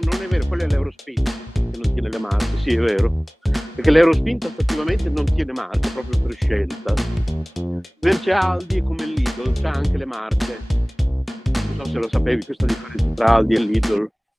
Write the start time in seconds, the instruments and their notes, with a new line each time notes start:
0.03 kick, closed hi-hat
0.13 snare, clap, closed hi-hat
0.31 analog synth bass D#2, kick
0.42 analog synth bass C#2, closed hi-hat
0.60 analog synth bass D#2, closed hi-hat
0.70 analog synth bass F2, kick, closed hi-hat
0.99 closed hi-hat
1.17 analog synth bass C2, kick, closed hi-hat
1.27 snare, clap, closed hi-hat
1.46 analog synth bass A#1
1.56 analog synth bass A#1, kick, closed hi-hat
1.74 closed hi-hat
1.84 analog synth bass C2, kick, closed hi-hat
2.13 snare, closed hi-hat
2.31 analog synth bass C2, kick, closed hi-hat
2.41 analog synth bass G#1, snare, clap, closed hi-hat
2.70 analog synth bass D#2, closed hi-hat
2.89 closed hi-hat
2.99 analog synth bass D#2, kick, closed hi-hat
3.28 closed hi-hat
3.45 analog synth bass C#2, kick, closed hi-hat
3.55 snare, clap, closed hi-hat
3.74 analog synth bass D#2
3.84 analog synth bass D#2, kick, closed hi-hat
4.03 closed hi-hat
4.13 analog synth bass C2, kick, closed hi-hat
4.42 snare, closed hi-hat
4.60 kick, closed hi-hat
4.70 snare, clap, closed hi-hat
4.89 analog synth bass C#2, kick
4.99 analog synth bass C2, closed hi-hat
5.17 analog synth bass C#2, closed hi-hat
5.28 analog synth bass D#2, kick, closed hi-hat
5.56 closed hi-hat
5.74 analog synth bass C#2, kick, closed hi-hat
5.84 snare, clap, closed hi-hat
6.03 analog synth bass C2
6.13 analog synth bass C2, kick, closed hi-hat
6.32 closed hi-hat
6.42 analog synth bass C#2, kick, closed hi-hat
6.70 snare, closed hi-hat
6.89 analog synth bass C#2, kick, closed hi-hat
6.98 analog synth bass A#1, snare, clap, closed hi-hat
7.17 kick
7.27 analog synth bass D#2, closed hi-hat
7.46 closed hi-hat
7.56 analog synth bass F2, closed hi-hat
7.85 closed hi-hat
8.03 analog synth bass D#2, closed hi-hat
8.13 snare, clap, closed hi-hat
8.31 analog synth bass F2
8.42 analog synth bass F2, closed hi-hat
8.60 closed hi-hat
8.70 analog synth bass C2, kick, closed hi-hat
8.99 snare, closed hi-hat
9.17 kick, closed hi-hat
9.27 snare, clap, closed hi-hat
9.46 analog synth bass D#2, kick
9.56 analog synth bass C#2, closed hi-hat
9.74 analog synth bass D#2, closed hi-hat
9.84 analog synth bass F2, kick, closed hi-hat
10.13 closed hi-hat
10.31 analog synth bass C2, kick, closed hi-hat
10.41 snare, clap, closed hi-hat
10.60 analog synth bass A#1
10.70 analog synth bass A#1, kick, closed hi-hat
10.89 closed hi-hat
10.99 analog synth bass C2, kick, closed hi-hat
11.28 snare, closed hi-hat
11.46 analog synth bass C2, kick, closed hi-hat
11.56 analog synth bass G#1, snare, clap, closed hi-hat
11.85 analog synth bass D#2, closed hi-hat
12.03 closed hi-hat
12.13 analog synth bass D#2, kick, closed hi-hat
12.42 closed hi-hat
12.60 analog synth bass C#2, kick, closed hi-hat
12.70 snare, clap, closed hi-hat
12.89 analog synth bass D#2
12.99 analog synth bass D#2, kick, closed hi-hat
13.18 closed hi-hat
13.27 analog synth bass C2, kick, closed hi-hat
13.56 snare, closed hi-hat
13.74 kick, closed hi-hat
13.84 snare, clap, closed hi-hat